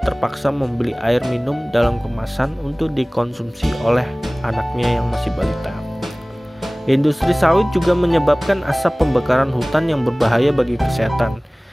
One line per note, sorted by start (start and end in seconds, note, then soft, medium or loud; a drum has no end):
0.02 1.60 D2 medium
0.02 0.63 D3 medium
0.02 0.61 A3 medium
0.02 0.62 D4 medium
0.02 0.62 F#4 medium
0.02 0.63 A4 medium
0.02 0.90 F#5 medium
0.02 kick loud
0.02 closed hi-hat medium
0.62 0.93 A3 medium
0.62 0.93 D4 medium
0.62 0.92 F#4 medium
0.62 0.91 A4 medium
0.62 closed hi-hat medium
0.92 1.21 D4 soft
0.92 1.22 F#4 soft
0.92 1.23 A4 soft
0.92 1.24 F#5 medium
1.22 1.83 A3 medium
1.22 1.83 D4 medium
1.22 1.83 F#4 medium
1.22 1.84 A4 medium
1.22 1.53 E5 medium
1.22 snare medium
1.22 closed hi-hat medium
1.52 1.83 F#5 medium
1.81 2.88 G1 medium
1.81 2.43 G2 medium
1.81 2.43 D3 medium
1.81 2.41 G3 medium
1.81 2.41 B3 medium
1.81 2.42 D4 medium
1.81 2.43 B4 medium
1.81 2.98 G5 medium
1.81 kick medium
1.81 closed hi-hat medium
2.42 2.73 G3 medium
2.42 2.72 B3 medium
2.42 2.72 D4 medium
2.42 2.71 B4 medium
2.42 closed hi-hat medium
2.72 3.01 G3 soft
2.72 3.02 B3 soft
2.72 3.03 D4 soft
2.72 3.03 B4 medium
3.02 3.33 G3 medium
3.02 3.32 B3 medium
3.02 3.32 D4 medium
3.02 3.31 B4 medium
3.32 3.62 G3 soft
3.32 3.63 B3 medium
3.32 3.62 D4 medium
3.32 3.63 B4 medium
3.62 4.15 D2 loud
3.62 4.23 D3 medium
3.62 4.22 A3 loud
3.62 4.22 D4 loud
3.62 4.23 F#4 loud
3.62 5.39 A4 medium
3.62 5.41 A4 medium
3.62 4.24 A4 loud
3.62 5.39 D5 medium
3.62 5.42 D5 medium
3.62 5.39 F#5 medium
3.62 5.42 F#5 medium
3.62 kick loud
3.62 crash loud
4.22 4.74 C2 medium
4.22 4.81 A3 medium
4.22 4.81 D4 medium
4.22 4.82 F#4 medium
4.22 4.82 A4 medium
4.22 snare loud
4.22 ride medium
4.52 4.81 F#5 medium
4.52 4.80 A5 loud
4.82 5.34 B1 medium
4.82 5.12 A3 medium
4.82 5.13 D4 medium
4.82 5.12 F#4 medium
4.82 5.11 A4 medium
4.82 5.10 F#5 medium
4.82 5.13 A5 loud
4.82 snare medium
4.82 ride medium
5.12 5.43 D4 soft
5.12 5.43 F#4 soft
5.12 5.42 A4 medium
5.12 5.41 D5 medium
5.12 5.40 F#5 medium
5.12 ride medium
5.41 6.99 A1 loud
5.41 6.02 A2 medium
5.41 7.21 E3 medium
5.41 6.01 A3 medium
5.41 6.03 C4 medium
5.41 6.03 E4 medium
5.41 6.59 A4 medium
5.41 7.21 A4 medium
5.41 6.03 A4 medium
5.41 6.60 C5 medium
5.41 6.88 C5 medium
5.41 5.70 D5 medium
5.41 6.87 E5 medium
5.41 6.60 E5 medium
5.41 kick loud
5.41 ride medium
5.45 5.70 F#5 medium
5.70 7.21 C5 medium
5.70 7.22 E5 medium
6.02 6.32 A3 medium
6.02 6.32 C4 medium
6.02 6.31 E4 medium
6.02 6.30 A4 medium
6.02 snare medium
6.02 ride medium
6.32 6.60 A3 soft
6.32 6.61 C4 soft
6.32 6.62 E4 medium
6.32 6.62 A4 medium
6.62 7.21 A3 medium
6.62 7.21 C4 medium
6.62 7.21 E4 medium
6.62 7.22 A4 medium
6.62 7.23 A4 medium
6.62 7.20 C5 medium
6.62 7.20 E5 medium
6.62 snare loud
6.62 ride medium
7.20 8.78 C2 medium
7.20 7.82 C3 medium
7.20 7.80 G3 medium
7.20 7.81 C4 medium
7.20 7.81 E4 medium
7.20 8.97 G4 medium
7.20 7.47 A4 medium
7.20 8.97 C5 medium
7.20 7.82 C5 medium
7.20 9.00 C5 medium
7.20 8.98 E5 medium
7.20 7.50 E5 medium
7.20 9.00 E5 medium
7.20 7.52 G5 loud
7.20 kick loud
7.20 ride medium
7.47 9.00 G4 medium
7.51 8.09 G5 medium
7.51 8.13 B5 loud
7.81 8.11 G3 medium
7.81 8.12 C4 medium
7.81 8.11 E4 medium
7.81 8.10 C5 medium
7.81 snare medium
7.81 ride medium
8.10 8.41 C4 soft
8.10 8.41 E4 soft
8.10 8.41 C5 soft
8.10 8.68 F#5 medium
8.10 8.67 A5 loud
8.41 8.71 G3 medium
8.41 8.72 C4 medium
8.41 8.71 E4 medium
8.41 8.70 C5 medium
8.41 snare medium
8.41 ride medium
8.70 9.01 C4 soft
8.70 9.01 E4 soft
8.70 9.01 C5 medium
8.70 9.00 E5 medium
8.70 9.02 G5 medium
8.70 ride medium
9.00 9.53 D2 medium
9.00 9.60 D3 loud
9.00 9.58 A3 medium
9.00 9.59 D4 medium
9.00 10.76 F#4 medium
9.00 9.60 F#4 loud
9.00 10.77 A4 medium
9.00 10.79 A4 medium
9.00 9.60 A4 loud
9.00 10.77 D5 medium
9.00 9.57 D5 medium
9.00 10.79 D5 medium
9.00 9.56 F#5 medium
9.00 kick loud
9.00 ride medium
9.04 9.29 E5 medium
9.29 10.80 F#5 medium
9.59 10.12 A1 medium
9.59 9.90 A3 medium
9.59 9.91 D4 medium
9.59 9.90 F#4 medium
9.59 9.89 A4 medium
9.59 snare medium
9.59 ride medium
9.76 9.91 E4 medium
9.90 10.20 D4 soft
9.90 10.20 F#4 soft
9.90 10.20 A4 medium
10.20 10.72 B1 medium
10.20 10.50 A3 medium
10.20 10.51 D4 medium
10.20 10.50 F#4 medium
10.20 10.48 A4 medium
10.20 snare medium
10.20 ride medium
10.49 10.79 D4 soft
10.49 10.80 F#4 medium
10.49 10.80 A4 medium
10.79 11.38 C2 loud
10.79 11.38 C3 medium
10.79 11.38 E3 medium
10.79 11.38 G3 medium
10.79 11.38 C4 medium
10.79 11.38 E4 medium
10.79 11.38 G4 medium
10.79 11.38 C5 medium
10.79 11.07 D5 medium
10.79 11.08 E5 medium
10.79 11.08 F#5 medium
10.79 11.09 G5 medium
10.79 kick loud
10.79 ride medium
11.07 11.38 C5 medium
11.07 11.38 E5 medium
11.07 11.38 B5 loud
11.11 11.38 G5 medium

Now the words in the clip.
terpaksa membeli air minum dalam kemasan untuk dikonsumsi oleh anaknya yang masih balita. Industri sawit juga menyebabkan asap pembakaran hutan yang berbahaya bagi kesehatan,